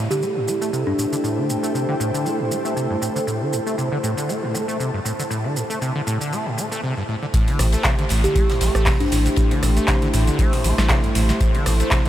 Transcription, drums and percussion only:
0.11 shaker
0.23 ride, shaker
0.36 snare
0.47 snare, ride, shaker
0.62 shaker
0.73 open hi-hat, shaker
0.99 snare, ride, shaker
1.13 shaker
1.23 ride, shaker
1.38 ride
1.50 ride, shaker
1.64 shaker
1.74 ride, shaker
2.00 ride, shaker
2.15 shaker
2.25 ride, shaker
2.39 ride
2.51 ride, shaker
2.65 snare, shaker
2.76 ride, shaker
3.02 ride, shaker
3.15 snare, shaker
3.27 ride, shaker
3.53 ride, shaker
3.67 ride, shaker
3.79 ride, shaker
4.03 ride, shaker
4.18 shaker
4.29 ride, shaker
4.43 snare
4.54 snare, ride, shaker
4.69 shaker
4.80 open hi-hat, shaker
5.04 snare, ride, shaker
5.20 shaker
5.30 ride, shaker
5.44 ride
5.56 ride, shaker
5.70 shaker
5.82 ride, shaker
6.07 ride, shaker
6.21 shaker
6.33 ride, shaker
6.46 ride
6.57 ride, shaker
6.72 snare, shaker
7.34 kick, closed hi-hat, ride, shaker
7.48 closed hi-hat
7.59 cross-stick, open hi-hat, ride, shaker
7.72 closed hi-hat, ride, shaker
7.84 kick, snare, clap, closed hi-hat, ride, shaker
7.99 closed hi-hat
8.09 open hi-hat, ride, shaker
8.24 closed hi-hat, shaker
8.36 kick, closed hi-hat, ride, shaker
8.49 snare, closed hi-hat
8.61 snare, open hi-hat, ride, shaker
8.75 cross-stick, closed hi-hat, shaker
8.86 kick, snare, clap, closed hi-hat, open hi-hat, shaker
9.00 closed hi-hat
9.12 snare, open hi-hat, ride, shaker
9.26 closed hi-hat, shaker
9.36 kick, closed hi-hat, ride, shaker
9.51 closed hi-hat, ride
9.63 cross-stick, open hi-hat, ride, shaker
9.77 closed hi-hat, shaker
9.88 kick, snare, clap, closed hi-hat, ride, shaker
10.02 closed hi-hat
10.14 open hi-hat, ride, shaker
10.27 closed hi-hat, shaker
10.39 kick, closed hi-hat, ride, shaker
10.53 open hi-hat, ride
10.64 open hi-hat, ride, shaker
10.78 cross-stick, snare, closed hi-hat, shaker
10.89 kick, snare, clap, closed hi-hat, ride, shaker
11.04 closed hi-hat
11.15 open hi-hat, ride, shaker
11.29 snare, closed hi-hat, shaker
11.40 kick, closed hi-hat, ride, shaker
11.55 closed hi-hat
11.66 cross-stick, open hi-hat, ride, shaker
11.80 closed hi-hat, ride, shaker
11.91 kick, snare, clap, closed hi-hat, ride, shaker
12.05 closed hi-hat

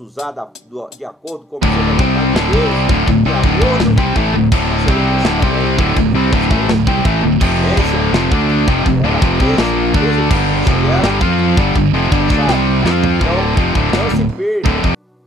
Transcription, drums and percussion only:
0.19 closed hi-hat
0.55 closed hi-hat
0.92 closed hi-hat
1.27 closed hi-hat
1.63 kick, china
1.99 kick, china
2.35 snare, china
2.53 kick
2.71 china
2.89 kick
3.08 kick, china
3.43 kick, china
3.62 kick
3.79 snare, china
3.98 kick
4.16 kick, china
4.52 kick, crash, china
4.88 kick, china
5.24 snare, china
5.42 kick
5.61 china
5.79 kick
5.97 kick, china
6.33 kick, china
6.51 kick
6.69 snare, china
6.87 kick
7.05 kick, china
7.41 kick, china, crash
7.77 kick, china
8.14 snare, china
8.32 kick
8.49 china
8.68 kick
8.86 kick, china
9.22 kick, china
9.40 kick
9.58 snare, china
9.94 kick, china
10.31 kick, china, crash
10.67 kick, china
11.03 snare, china
11.21 kick
11.39 china
11.57 kick
11.75 kick, china
12.12 kick, china
12.30 kick
12.48 snare, china
12.86 snare
13.04 floor tom
13.21 kick, china
13.57 kick, china
13.75 kick
13.93 snare, china
14.29 china
14.66 kick, china
14.84 kick

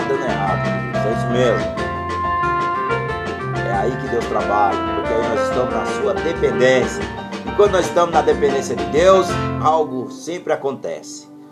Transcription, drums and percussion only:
0.13 closed hi-hat
0.28 kick, cross-stick, closed hi-hat
0.47 kick, closed hi-hat
0.64 cross-stick
0.78 closed hi-hat
0.93 kick, cross-stick, closed hi-hat
1.12 kick, closed hi-hat
1.44 closed hi-hat
1.58 kick, cross-stick, closed hi-hat
1.77 kick, cross-stick, closed hi-hat
1.95 closed hi-hat
2.09 cross-stick, closed hi-hat
2.24 kick, closed hi-hat
2.43 kick, closed hi-hat
2.60 cross-stick
2.74 closed hi-hat
2.90 kick, cross-stick
3.08 kick, closed hi-hat
3.26 cross-stick
3.40 closed hi-hat
3.55 kick, cross-stick, closed hi-hat
3.73 kick, closed hi-hat
4.06 closed hi-hat
4.21 kick, cross-stick
4.39 kick, cross-stick, closed hi-hat
4.71 cross-stick, closed hi-hat
4.86 kick, closed hi-hat
5.05 kick, closed hi-hat
5.22 cross-stick, closed hi-hat
5.37 closed hi-hat
5.51 kick, cross-stick, closed hi-hat
5.70 kick, closed hi-hat
5.87 cross-stick
6.02 closed hi-hat
6.17 kick, cross-stick
6.35 kick, closed hi-hat
6.52 closed hi-hat
6.67 closed hi-hat
6.82 kick, cross-stick
7.01 kick, cross-stick, closed hi-hat
7.17 closed hi-hat
7.32 cross-stick, closed hi-hat
7.47 kick
7.65 kick, closed hi-hat
7.83 cross-stick
7.98 closed hi-hat
8.13 kick, cross-stick, closed hi-hat
8.31 kick, closed hi-hat
8.49 cross-stick
8.63 closed hi-hat
8.78 kick, cross-stick
8.97 kick, closed hi-hat
9.29 kick, crash

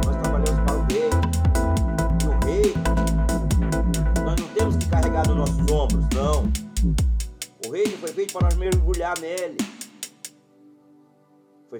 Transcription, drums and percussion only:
0.03 kick, closed hi-hat, high conga
0.24 closed hi-hat
0.46 closed hi-hat
0.68 open hi-hat, high conga, low woodblock
0.90 snare, closed hi-hat
1.12 closed hi-hat
1.23 high conga, low conga, low woodblock
1.33 closed hi-hat
1.45 kick
1.55 open hi-hat
1.77 kick, closed hi-hat, high conga
1.98 closed hi-hat, low conga
2.10 low conga
2.20 closed hi-hat
2.42 kick, open hi-hat, high conga, low woodblock
2.64 snare, closed hi-hat
2.75 low conga
2.85 closed hi-hat, low woodblock
2.97 snare, high conga
3.07 closed hi-hat
3.29 open hi-hat
3.50 kick, closed hi-hat, high conga
3.72 closed hi-hat
3.94 closed hi-hat
4.16 closed hi-hat, high conga
4.38 snare, closed hi-hat
4.59 closed hi-hat
4.70 high conga, low conga
4.81 closed hi-hat
4.93 kick
5.03 closed hi-hat
5.24 kick, closed hi-hat, high conga
5.46 closed hi-hat, low conga
5.59 low conga
5.68 closed hi-hat
5.89 closed hi-hat, high conga
6.11 snare, closed hi-hat
6.23 low conga
6.33 closed hi-hat
6.45 high conga
6.55 closed hi-hat
6.77 closed hi-hat
6.98 kick, closed hi-hat
7.20 closed hi-hat
7.42 closed hi-hat
7.63 closed hi-hat
7.85 snare, closed hi-hat
8.07 closed hi-hat
8.29 closed hi-hat
8.41 kick
8.51 closed hi-hat
8.72 kick, closed hi-hat
8.94 closed hi-hat
9.16 closed hi-hat
9.38 closed hi-hat
9.59 snare, closed hi-hat
9.81 closed hi-hat
10.03 closed hi-hat
10.25 closed hi-hat

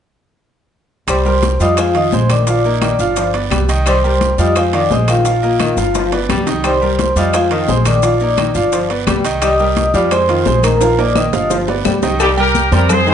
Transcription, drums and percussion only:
1.08 high bongo, high conga, high timbale, long guiro, claves, maracas
1.25 high conga, maracas
1.43 high bongo, high conga, high timbale, short guiro, maracas
1.60 high bongo, high conga, short guiro, maracas
1.77 high bongo, high conga, high timbale, claves, maracas
1.95 high bongo, high conga, high timbale, maracas
2.12 high bongo, low bongo, high conga, short guiro, maracas
2.30 high bongo, high conga, high timbale, short guiro, claves, maracas
2.47 high bongo, high conga, high timbale, long guiro, maracas
2.65 high conga, maracas
2.81 high bongo, high conga, high timbale, short guiro, claves, maracas
2.99 high bongo, high conga, short guiro, maracas
3.16 high bongo, high conga, high timbale, long guiro, maracas
3.34 high bongo, high conga, high timbale, maracas
3.51 high bongo, low bongo, high conga, high timbale, short guiro, claves, maracas
3.69 high bongo, high conga, high timbale, short guiro, maracas
3.86 high bongo, high conga, high timbale, long guiro, claves, maracas
4.04 high conga, maracas
4.21 high bongo, high conga, high timbale, short guiro, maracas
4.38 high bongo, high conga, short guiro, maracas
4.56 high bongo, high conga, high timbale, long guiro, claves, maracas
4.73 high bongo, high conga, high timbale, maracas
4.91 high bongo, low bongo, high conga, short guiro, maracas
5.08 high bongo, high timbale, short guiro, claves, maracas
5.25 high bongo, high conga, high timbale, long guiro, maracas
5.43 high conga, maracas
5.59 high bongo, high conga, high timbale, short guiro, claves, maracas
5.77 high bongo, short guiro, maracas
5.95 high bongo, high conga, high timbale, long guiro, maracas
6.12 high bongo, high conga, high timbale, maracas
6.29 low bongo, high conga, high timbale, short guiro, claves, maracas
6.47 low bongo, high timbale, short guiro, maracas
6.64 high bongo, high conga, high timbale, long guiro, claves, maracas
6.82 high conga, maracas
6.99 high bongo, high conga, high timbale, short guiro, maracas
7.16 high bongo, high conga, short guiro, maracas
7.33 high bongo, high conga, high timbale, long guiro, claves, maracas
7.51 high bongo, high conga, high timbale, maracas
7.68 high bongo, low bongo, high conga, short guiro, maracas
7.85 high bongo, high conga, high timbale, short guiro, claves, maracas
8.03 high bongo, high conga, high timbale, long guiro, maracas
8.20 high conga, maracas
8.37 high bongo, high conga, high timbale, short guiro, claves, maracas
8.55 high bongo, high conga, short guiro, maracas
8.72 high bongo, high conga, high timbale, long guiro, maracas
8.90 high bongo, high conga, high timbale, maracas
9.07 high bongo, low bongo, high conga, high timbale, short guiro, claves, maracas
9.24 high bongo, high conga, high timbale, short guiro, maracas
9.42 high bongo, high conga, high timbale, long guiro, claves, maracas
9.59 high conga, maracas
9.77 high bongo, high conga, high timbale, short guiro, maracas
9.94 high bongo, high conga, short guiro, maracas
10.11 high bongo, high conga, high timbale, long guiro, claves, maracas
10.28 high bongo, high conga, high timbale, maracas
10.46 high bongo, low bongo, high conga, low timbale, short guiro, maracas
10.63 high bongo, high conga, high timbale, short guiro, claves, maracas
10.81 high bongo, high conga, high timbale, long guiro, maracas
10.98 high conga, high timbale, maracas
11.15 high bongo, high conga, high timbale, short guiro, claves, maracas
11.33 high bongo, low timbale, short guiro, maracas
11.50 high bongo, high conga, low timbale, long guiro, maracas
11.68 high bongo, high conga, low timbale, maracas
11.85 low bongo, high conga, low timbale, short guiro, claves, maracas
12.02 low bongo, high conga, low timbale, short guiro, maracas
12.20 cowbell, high conga, low agogo, long guiro, claves, maracas
12.37 high conga, low agogo, maracas
12.55 cowbell, high conga, short guiro, maracas
12.72 cowbell, high conga, low agogo, short guiro, maracas
12.89 cowbell, high conga, low conga, low agogo, long guiro, claves, maracas
13.07 high conga, maracas

